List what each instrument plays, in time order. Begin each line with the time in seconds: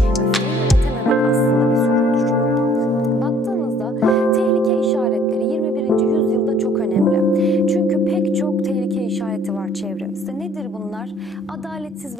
Already playing: analog synth pad C3 G3 F4 A4, tine electric piano A3 F4 G4 C5
0.15 closed hi-hat
0.35 clap, closed hi-hat
0.70 kick, closed hi-hat
1.06 tine electric piano A#3 D4 A4, analog synth pad A#3 D4
1.11 tine electric piano C5
4.02 tine electric piano A3 F4 G4
4.08 tine electric piano C5
5.89 tine electric piano A3 F4 G4 A4
6.96 tine electric piano G3 D4
7.01 tine electric piano E4 F4
7.07 tine electric piano C5